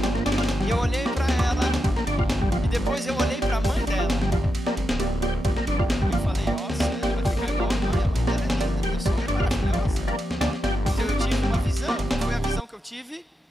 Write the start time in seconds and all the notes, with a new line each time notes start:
Already playing: G1 F3 A#3 D4 F4
0.03 G3 A#3 F4 G4 D5, snare, ride
0.15 A#3, snare
0.26 G1 D4, snare, ride
0.32 snare, ride
0.38 A#3 F4 G4 D5, snare, ride
0.43 snare, ride
0.49 snare, ride
0.60 G3, snare
0.71 F3 A#3 F4 G4 D5, kick, ride
0.83 kick
0.94 ride
1.05 A#3 F4 G4 D5, snare
1.16 D2, ride
1.28 snare
1.39 A#3 F4 G4 D5, kick, ride
1.51 snare
1.61 A#3 F4 G4 D5, snare, ride
1.74 snare, ride
1.84 G1 G3 A#3 C4 F4 G4 D5, kick, ride
1.96 A#3, snare
2.07 G1 D4, ride
2.19 A#3 F4 G4 D5, kick
2.29 snare, ride
2.41 G3, kick
2.52 F3 A#3 F4 G4 D5, ride
2.64 kick
2.75 ride
2.87 A#3 F4 G4 D5, ride
2.97 ride
3.09 D2, snare
3.19 D2 A#3 F4 G4 D5, snare, ride
3.32 snare
3.42 G1 A#3 F4 G4 D5, snare, ride
3.64 G3 A#3 F4 G4 D5, kick, open hi-hat
3.77 A#3, snare
3.87 G1 D4, ride
3.99 A#3 F4 G4 D5
4.10 snare, ride
4.22 G3, snare
4.32 F3 A#3 F4 G4 D5, kick, ride
4.44 kick
4.55 ride
4.67 A#3 F4 G4 D5, snare
4.77 G1, ride
4.89 D1, snare
5.00 A#3 F4 G4 D5, ride
5.22 A#3 F4 G4 D5, ride
5.45 G1 G3 A#3 F4 G4 A#4 D5, kick, ride
5.57 A#3, snare
5.67 G1 D4, ride
5.79 A#3 F4 G4 D5, kick
5.90 snare, ride
6.02 G3, kick
6.12 F3 A#3 F4 G4 D5, ride
6.24 kick
6.35 ride
6.47 A#3 F4 G4 D5, ride
6.58 ride
6.69 D2, snare
6.80 D2 A#3 F4 G4 D5, snare, ride
6.92 snare
7.03 G1 A#3 F4 G4 D5, snare, ride
7.25 G3 A#3 F4 G4 D5, kick, open hi-hat
7.37 A#3, snare
7.48 G1 D4, ride
7.60 A#3 F4 G4 D5
7.70 snare, ride
7.82 G3, snare
7.93 F3 A#3 F4 G4 D5, kick, ride
8.05 kick
8.15 A#1, ride
8.27 A#3 F4 G4 D5, snare
8.38 G1, ride
8.50 snare
8.60 A#3 F4 G4 D5, ride
8.83 D1 G4, ride
9.06 G1 G3 A#3 F4 G4 D5, kick, ride
9.17 A#3, snare
9.28 G1 D4, ride
9.40 A#3 F4 G4 D5, kick
9.51 snare, ride
9.62 G3, kick
9.73 F3 A#3 F4 G4 D5, ride
9.85 kick
9.96 ride
10.08 A#3 F4 G4 D5, ride
10.19 ride
10.30 D2, snare
10.41 D2 A#3 F4 G4 D5, snare, ride
10.53 snare
10.63 G1 A#3 F4 G4 D5, snare, ride
10.86 G3 A#3 F4 G4 D5, kick, open hi-hat
10.98 A#3, snare
11.08 G1 D4, ride
11.20 A#3 F4 G4 D5
11.32 snare, ride
11.43 G3, snare
11.53 F3 A#3 F4 G4 D5, kick, ride
11.66 kick
11.76 ride
11.88 A#3 F4 G4 D5, snare
11.99 G1, ride
12.11 D1, snare
12.21 A#3 F4 G4 D5, ride
12.44 A#3 F4 G4 D5, ride